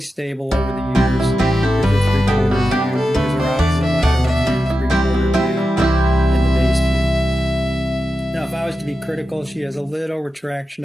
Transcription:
0.51 C2 C3 G3
0.95 B1 E3 G3 C4 E4 C5 G5
1.20 E4
1.38 A1 E3 G3 C4 E4 G4 C5 G5
1.63 C4 E4 G4 A4
1.83 G1 G2 G3 B4
2.07 D4
2.27 B2 B3 G4 A4 D5 G5
2.51 G3 F#4
2.71 C3 B3 D4 G4 D5 G5
2.95 G3 A4
3.14 D2 D3 A3 B4
3.39 D4 C5
3.59 E2 E3 A3 D4 F#4 D5 A5
3.82 D4 E5
4.02 D2 B2 A3 D4 F#4 D5 F#5 A5
4.26 D4 E5
4.47 C2 C3 G3
4.70 E4
4.90 E3 G3 C4 E4 G4 C5 G5
5.14 C4
5.33 E3 G3 C4 E4 C5 G5
5.57 G3
5.77 C2 C3 E3 G3 C4 E4 C5 E5 G5
5.82 E4 G4

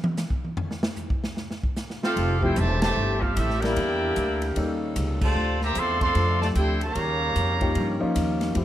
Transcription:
0.04 high tom
0.17 snare, hi-hat pedal
0.30 kick
0.44 high tom
0.57 floor tom
0.71 snare
0.83 snare
0.96 floor tom, hi-hat pedal
1.10 kick
1.24 snare
1.37 snare
1.51 snare
1.63 kick
1.76 snare, hi-hat pedal
1.90 snare
2.03 A3 C4 F4 G4 A4 F5, snare
2.16 F1 G3 A3 E4 G4, kick, ride
2.40 F3 A3 C4 E4 G4, kick
2.44 E4 G4 A4 C5 G5
2.55 E1 C3 E3 A3 G4 C5 E5 A5, kick, hi-hat pedal, ride
2.80 C3 E3 A3 G4 C5 E5 A5, snare, ride
2.96 G1
3.20 A3 C4 F4 G4 A4 F5, kick
3.34 A1 A3 C4 E4 G4 A4 E5, kick, hi-hat pedal, ride
3.50 snare
3.60 G3 A#3 D4 E4 G4 A#4 D5 G5, snare, ride
3.64 E4 A#4
3.76 E2 D3 G3 A#3 E4, kick, ride
4.16 D2, kick, hi-hat pedal, ride
4.42 ride
4.56 D#2 C#3 G3 A#3 C#4 D#4 A4, kick, ride
4.96 C#2, kick, hi-hat pedal, ride
5.21 C3 F3 A3 F4 C5 D5 A5, kick, crash
5.35 D2 D3 C4
5.61 A#3 G4 C5 E5 A#5, snare
5.75 E2 F3 A3 C4 A4 D5 C6, kick, hi-hat pedal, ride
5.79 F5
6.00 F3 A3 C4 A4 D5 F5 C6, kick, ride
6.15 F2 F3 A3 C4 D4 A4, kick, ride
6.41 C3 F3 A3 F4 C5 D5 A5, snare
6.55 D2 E4 G4 A4 C5 G5, kick, hi-hat pedal, ride
6.81 C#3 G3 A#3 G4 C#5 F5 A#5, ride
6.95 D#2 D#3 G3 C#4, kick, ride
7.36 F2, kick, hi-hat pedal, ride
7.61 F3 A#3 C#4 D#4 G4, kick, ride
7.75 G2, kick, ride
8.00 F3 A#3 C#4 D#4 F4, muted upright bass stroke
8.16 D#2, kick, hi-hat pedal, ride
8.41 snare, ride
8.54 F2 E3 F3 A3 C4 E4 G4, kick, ride

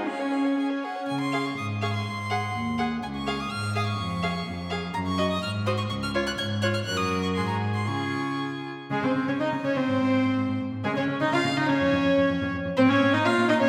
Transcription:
0.06 C#4 G#4 F5
0.19 C#5 G#5
0.31 G#4 F5
0.45 C#5 G#5
0.58 C#4 G#4 G#5
0.70 C#5
0.83 G#4 F#5
0.96 C#5
1.08 C#3 G#5
1.21 C6
1.32 G#4 F5
1.46 C#6
1.58 G#2 D#6
1.81 G#4 F5 C#6
1.95 C6
2.06 G#2
2.30 G#4 F#5
2.55 D#2
2.78 G#4 F#5
3.03 C#2 G#5
3.15 C#6
3.27 G#4 F5
3.40 D#6
3.51 G#2 F6
3.75 G#4 F5 D#6
3.88 C#6
3.99 F2
4.23 G#4 F5
4.47 F2
4.70 G#4 F5
4.94 F#2 A#5
5.07 C#6
5.18 F#4 D#5
5.30 D#6
5.42 G#2 F6
5.66 F#4 C5 D#6
5.78 C#6
5.90 C#2 C#6
6.03 F6
6.14 F4 C#5
6.27 F#6
6.38 G#2 G#6
6.62 F4 C#5 F#6
6.74 F6
6.85 F#2 F#4 A#4 F#6
6.97 D#6
7.23 C#6
7.35 G#2 F#4 G#4 C6
7.48 A#5
7.74 C6
7.87 C#3 F4 G#4 C#6
8.90 C#3 G#3 G#4
9.03 C#3 C4 C5
9.15 C#3
9.27 C#3 C#4 C#5
9.40 C#3 D#4 D#5
9.52 C#3
9.64 C#3 C#4 C#5
9.76 C#3 C4 C5
9.88 G#2
10.00 G#2
10.12 G#2
10.24 G#2
10.36 G#2
10.48 G#2
10.61 G#2
10.72 G#2
10.84 C#3 G#3 G#4
10.96 C#3 C#4 C#5
11.08 C#3
11.21 C#3 D#4 D#5
11.32 C#3 F4 F5
11.44 C#3
11.57 C#3 D#4 D#5
11.69 C#3 C#4 C#5
11.81 F2
11.93 F2
12.05 F2
12.17 F2
12.29 F2
12.42 F2
12.54 F2
12.65 F2
12.77 A2 C4 C5
12.89 A2 C#4 C#5
13.01 A2
13.13 A2 D#4 D#5
13.25 A#2 F4 F5
13.37 A#2
13.48 A#2 D#4 D#5
13.61 A#2 C#4 C#5

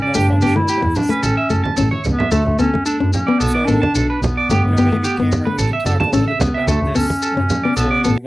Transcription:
Already playing: C#4
0.02 D5
0.14 G1 A3 D4 G4, maracas
0.29 G1
0.41 G1 B3 G4, maracas
0.56 A3 E4, high conga
0.68 G4, maracas
0.82 E2, muted nylon-string guitar stroke
0.95 D4, low conga, maracas
1.09 A3 C#4 B4
1.23 A1 A4, high conga, maracas
1.37 E5
1.50 F#1 A3 A4, maracas
1.64 A5, high conga, low conga
1.77 A1 C#4 A4, high conga, maracas
1.91 C#5, high conga
2.04 C#2 B3, low conga, maracas
2.19 E5, low conga
2.31 D2 A3 A4, maracas
2.46 D2
2.59 D2 B3 C#4 A4, maracas
2.74 A3, high conga
2.86 D4 A4, maracas
3.00 F#2 C#4
3.13 C#4, low conga, maracas
3.27 B3 D5
3.39 B1 B3 A4, maracas
3.54 D5
3.65 A1 B3 D4 A4, maracas
3.82 A5, high conga, low conga
3.95 B1 A4, maracas
4.10 B4
4.21 B1 B3, low conga, maracas
4.37 D5
4.50 G1 A3 G4, maracas
4.64 G1
4.77 G1 B3 G4, maracas
4.92 A3, high conga
5.04 G4, maracas
5.19 G1 B3
5.32 low conga, maracas
5.45 A3 B4
5.58 A1 A4, maracas
5.73 E5
5.86 F#1 A4, muted nylon-string guitar stroke, maracas
6.00 A5, high conga, low conga
6.13 A1 C#4 A4, maracas
6.28 E5
6.40 C#2 B3, low conga, maracas
6.54 E5
6.68 D2 A3 A4, maracas
6.81 D2
6.95 D2 B3 C#4 A4, maracas
7.10 muted nylon-string guitar stroke, high conga
7.22 A4, maracas
7.36 F#2 C#4
7.50 low conga, maracas
7.64 B3 D5
7.76 B1 B3 A4, maracas
7.91 D5
8.04 A1 B3 A4, maracas

